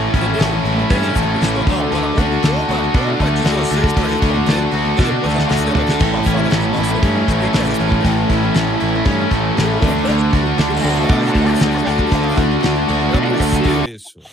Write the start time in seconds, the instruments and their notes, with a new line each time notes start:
Already playing: steel-string acoustic guitar A2 E3 A3 C#4 A4, overdriven electric guitar A2 C#4 E4 A4, distorted electric guitar E3 A3 C#4
0.13 picked electric bass A1, steel-string acoustic guitar E3 A3 C#4 A4, overdriven electric guitar C#4, distorted electric guitar E4, kick, open hi-hat
0.28 steel-string acoustic guitar A3 C#4 A4
0.38 picked electric bass A1, steel-string acoustic guitar A2 E3 A3 C#4 A4, overdriven electric guitar A4, snare, open hi-hat
0.52 steel-string acoustic guitar A3 C#4 A4
0.63 picked electric bass A1, steel-string acoustic guitar E3 A3 C#4, overdriven electric guitar E4, open hi-hat
0.67 steel-string acoustic guitar A4
0.79 steel-string acoustic guitar A3 C#4 A4
0.90 picked electric bass G2, overdriven electric guitar C#4, kick, open hi-hat
1.03 steel-string acoustic guitar A3 C#4 A4
1.16 picked electric bass A1, steel-string acoustic guitar E3 A3 C#4 A4, overdriven electric guitar A4, kick, open hi-hat
1.41 picked electric bass A1, steel-string acoustic guitar A2 E3 A3 C#4 A4, overdriven electric guitar E4, snare, open hi-hat
1.56 steel-string acoustic guitar A3 C#4 A4
1.66 picked electric bass D2, overdriven electric guitar D3, steel-string acoustic guitar D3 A3 D4 F#4, kick, open hi-hat
1.92 picked electric bass D2, overdriven electric guitar D3, steel-string acoustic guitar D3 A3, open hi-hat
1.96 steel-string acoustic guitar D4 F#4
2.17 picked electric bass D2, steel-string acoustic guitar D3 A3 D4 F#4, overdriven electric guitar D4, kick, open hi-hat
2.32 steel-string acoustic guitar A3 D4 F#4
2.43 picked electric bass D2, steel-string acoustic guitar D3 A3 D4 F#4, overdriven electric guitar A4, snare, open hi-hat
2.56 steel-string acoustic guitar A3 D4 F#4
2.68 picked electric bass D2, steel-string acoustic guitar D3 A3, overdriven electric guitar F#4, open hi-hat
2.72 steel-string acoustic guitar D4 F#4
2.83 steel-string acoustic guitar A3 D4 F#4
2.94 picked electric bass B2, overdriven electric guitar D4, kick, open hi-hat
3.07 steel-string acoustic guitar A3 D4 F#4
3.20 picked electric bass D2, steel-string acoustic guitar D3 A3 D4 F#4, overdriven electric guitar A4, kick, open hi-hat
3.44 picked electric bass D2, steel-string acoustic guitar D3 A3 D4 F#4, overdriven electric guitar F#4, snare, open hi-hat
3.59 steel-string acoustic guitar A3 D4 F#4
3.71 picked electric bass D2, steel-string acoustic guitar D3 A3 D4 F#4, overdriven electric guitar A4, open hi-hat
3.84 kick
3.96 picked electric bass D2, steel-string acoustic guitar D3 A3 D4 F#4, overdriven electric guitar D3, kick, open hi-hat
4.22 picked electric bass D2, steel-string acoustic guitar D3 A3 D4 F#4, overdriven electric guitar D4, kick, open hi-hat
4.34 steel-string acoustic guitar A3 D4 F#4
4.46 picked electric bass D2, steel-string acoustic guitar D3 A3 D4 F#4, overdriven electric guitar A4, snare, open hi-hat
4.60 steel-string acoustic guitar A3 D4 F#4
4.71 picked electric bass D2, steel-string acoustic guitar D3 A3 D4 F#4, overdriven electric guitar F#4, open hi-hat
4.85 steel-string acoustic guitar A3 D4 F#4
4.99 picked electric bass B2, overdriven electric guitar D4, kick, snare
5.10 steel-string acoustic guitar A3 D4 F#4, high tom
5.25 picked electric bass D2, steel-string acoustic guitar D3 A3 D4 F#4, overdriven electric guitar A4
5.39 snare
5.49 picked electric bass D2, steel-string acoustic guitar D3 A3 D4 F#4, overdriven electric guitar F#4, snare
5.62 steel-string acoustic guitar A3 D4 F#4
5.75 picked electric bass D2, steel-string acoustic guitar D3 A3 D4 F#4, overdriven electric guitar A4, floor tom
5.89 snare
6.00 picked electric bass A1, steel-string acoustic guitar A2 E3 A3 C#4 E4, overdriven electric guitar A2, kick, open hi-hat, crash
6.25 picked electric bass A1, steel-string acoustic guitar E3 A3 C#4 E4, overdriven electric guitar C#4, kick, open hi-hat
6.37 steel-string acoustic guitar A3 C#4 E4
6.50 picked electric bass A1, steel-string acoustic guitar A2 E3 A3 C#4 E4, overdriven electric guitar A4, snare, open hi-hat
6.63 steel-string acoustic guitar A3 C#4 E4
6.76 picked electric bass A1, steel-string acoustic guitar E3 A3 C#4 E4, overdriven electric guitar E4, open hi-hat
6.88 steel-string acoustic guitar A3 C#4 E4
7.02 picked electric bass G2, overdriven electric guitar A2 E3 A3 C#4, kick, open hi-hat
7.16 steel-string acoustic guitar A3 C#4 E4
7.28 picked electric bass A1, steel-string acoustic guitar E3 A3 C#4 E4, overdriven electric guitar A4, kick, open hi-hat
7.42 snare
7.53 picked electric bass A1, steel-string acoustic guitar A2 E3 A3 C#4 E4, overdriven electric guitar E4, snare, open hi-hat
7.79 picked electric bass A1, steel-string acoustic guitar E3 A3 C#4 E4, overdriven electric guitar A4, open hi-hat
7.92 kick
8.04 picked electric bass A1, overdriven electric guitar A2, steel-string acoustic guitar A2 E3 A3 C#4 E4, kick, open hi-hat
8.29 picked electric bass A1, steel-string acoustic guitar E3 A3, overdriven electric guitar C#4, distorted electric guitar E4, kick, open hi-hat
8.33 steel-string acoustic guitar C#4 E4
8.43 steel-string acoustic guitar A3 C#4 E4
8.55 picked electric bass A1, steel-string acoustic guitar A2 E3 A3 C#4 E4, overdriven electric guitar A4, snare, open hi-hat
8.69 steel-string acoustic guitar A3 C#4 E4
8.80 picked electric bass A1, steel-string acoustic guitar E3 A3 C#4 E4, overdriven electric guitar E4, open hi-hat
8.95 steel-string acoustic guitar A3 C#4 E4
9.05 picked electric bass G2, overdriven electric guitar A2 E3 A3 C#4, kick, open hi-hat
9.19 steel-string acoustic guitar A3 C#4 E4
9.29 picked electric bass A1, steel-string acoustic guitar E3, distorted electric guitar A3, overdriven electric guitar A4, kick, open hi-hat
9.34 steel-string acoustic guitar A3 C#4 E4
9.55 picked electric bass A1, steel-string acoustic guitar A2, distorted electric guitar E3, overdriven electric guitar E4, snare, open hi-hat
9.60 steel-string acoustic guitar E3 A3 C#4 E4
9.82 picked electric bass D2, overdriven electric guitar D3, steel-string acoustic guitar D3 A3 D4 F#4, kick, open hi-hat
10.06 picked electric bass D2, overdriven electric guitar D3, steel-string acoustic guitar D3 A3 D4 F#4, open hi-hat
10.32 picked electric bass D2, steel-string acoustic guitar D3 A3 D4, overdriven electric guitar D4, distorted electric guitar F#4, kick, open hi-hat
10.37 steel-string acoustic guitar F#4
10.46 steel-string acoustic guitar A3 D4 F#4
10.58 picked electric bass D2, steel-string acoustic guitar D3 A3 D4 F#4, overdriven electric guitar A4, snare, open hi-hat
10.71 steel-string acoustic guitar A3 D4 F#4
10.83 picked electric bass D2, steel-string acoustic guitar D3 A3 D4 F#4, overdriven electric guitar F#4, open hi-hat
10.98 steel-string acoustic guitar A3 D4 F#4
11.09 picked electric bass B2, overdriven electric guitar D4, kick, open hi-hat
11.24 steel-string acoustic guitar A3 D4 F#4
11.35 picked electric bass D2, steel-string acoustic guitar D3 A3 D4 F#4, overdriven electric guitar A4, kick, open hi-hat
11.60 picked electric bass D2, steel-string acoustic guitar D3 A3 D4, overdriven electric guitar F#4, snare, open hi-hat
11.64 steel-string acoustic guitar F#4
11.75 steel-string acoustic guitar A3 D4 F#4
11.85 picked electric bass D2, steel-string acoustic guitar D3 A3, distorted electric guitar D4, overdriven electric guitar A4, open hi-hat
11.90 steel-string acoustic guitar D4 F#4
11.99 kick
12.11 picked electric bass D2, overdriven electric guitar D3, steel-string acoustic guitar D3 A3 D4 F#4, kick, open hi-hat
12.36 picked electric bass D2, steel-string acoustic guitar D3 A3 D4 F#4, overdriven electric guitar D4, kick, open hi-hat
12.52 steel-string acoustic guitar A3 D4 F#4
12.62 picked electric bass D2, steel-string acoustic guitar D3 A3 D4 F#4, overdriven electric guitar A4, snare, open hi-hat
12.76 steel-string acoustic guitar A3 D4 F#4
12.88 picked electric bass D2, steel-string acoustic guitar D3 A3 D4 F#4, overdriven electric guitar F#4, open hi-hat
13.01 steel-string acoustic guitar A3 D4 F#4
13.14 picked electric bass B2, overdriven electric guitar D4, kick
13.26 steel-string acoustic guitar A3 D4 F#4
13.38 picked electric bass D2, steel-string acoustic guitar D3 A3 D4 F#4, overdriven electric guitar A4, kick
13.53 kick
13.63 picked electric bass D2, steel-string acoustic guitar D3 A3 D4 F#4, overdriven electric guitar F#4, kick
13.77 steel-string acoustic guitar A3 D4 F#4